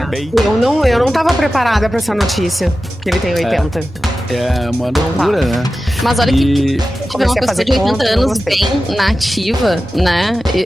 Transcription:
0.15 closed hi-hat medium
0.38 kick loud
0.38 snare loud
0.38 clap medium
0.38 closed hi-hat medium
0.61 open hi-hat medium
0.84 kick loud
0.84 closed hi-hat medium
1.06 closed hi-hat medium
1.30 kick loud
1.30 snare loud
1.30 clap medium
1.30 closed hi-hat medium
1.52 closed hi-hat medium
1.75 kick loud
1.75 closed hi-hat medium
1.98 closed hi-hat medium
2.21 kick loud
2.21 snare loud
2.21 clap medium
2.21 closed hi-hat medium
2.44 open hi-hat medium
2.67 kick loud
2.67 closed hi-hat medium
2.90 closed hi-hat medium
3.13 kick loud
3.13 snare loud
3.13 clap medium
3.13 closed hi-hat medium
3.35 closed hi-hat medium
3.58 kick loud
3.58 closed hi-hat medium
3.81 closed hi-hat medium
4.04 kick loud
4.04 snare loud
4.04 clap medium
4.04 closed hi-hat medium
4.27 open hi-hat medium
4.50 kick loud
4.50 closed hi-hat medium
4.73 closed hi-hat medium
4.96 kick loud
4.96 snare loud
4.96 clap medium
4.96 closed hi-hat medium
5.18 closed hi-hat medium
5.41 kick loud
5.41 high tom medium
5.53 high tom medium
5.65 mid tom medium
5.87 kick loud
5.99 mid tom medium
6.10 floor tom loud
6.21 floor tom loud
6.33 kick loud
6.33 closed hi-hat medium
6.56 closed hi-hat medium
6.67 closed hi-hat medium
6.79 kick loud
6.79 snare loud
7.02 closed hi-hat medium
7.13 closed hi-hat medium
7.24 kick loud
7.24 closed hi-hat medium
7.47 closed hi-hat medium
7.59 closed hi-hat medium
7.71 kick loud
7.71 snare loud
7.94 closed hi-hat medium
8.05 closed hi-hat medium
8.16 kick loud
8.16 closed hi-hat medium
8.39 closed hi-hat medium
8.50 closed hi-hat medium
8.62 kick loud
8.62 snare loud
8.85 closed hi-hat medium
8.96 closed hi-hat medium
9.07 kick loud
9.07 closed hi-hat medium
9.30 closed hi-hat medium
9.42 closed hi-hat medium
9.54 kick loud
9.54 snare loud
9.77 closed hi-hat medium
9.88 closed hi-hat medium
9.99 kick loud
9.99 closed hi-hat medium
10.22 closed hi-hat medium
10.34 closed hi-hat medium
10.45 kick loud
10.45 snare loud

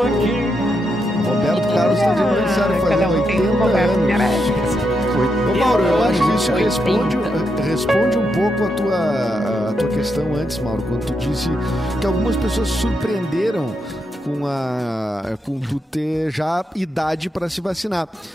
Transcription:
0.00 1.16 A#1 medium
0.00 1.21 A#2 medium
0.00 1.21 F3 medium
0.00 2.14 G#3 medium
0.00 9.77 G#3 medium
0.00 3.10 C#4 medium
0.00 9.77 A#5 medium
1.20 9.72 B1 medium
1.20 9.76 B2 medium
1.20 2.33 D#5 loud
2.31 3.39 C#5 loud
2.51 9.78 D#4 medium
2.73 9.77 F#4 medium
3.37 8.72 B4 medium
5.74 8.10 D#5 medium
6.21 9.47 C#6 medium
7.89 11.16 C#5 medium
9.78 12.95 B1 medium
9.78 13.02 B2 medium
9.78 13.03 B4 medium
9.93 13.17 F#3 medium
10.09 13.33 C#4 medium
10.24 13.49 D#4 medium
10.42 13.66 A#5 medium

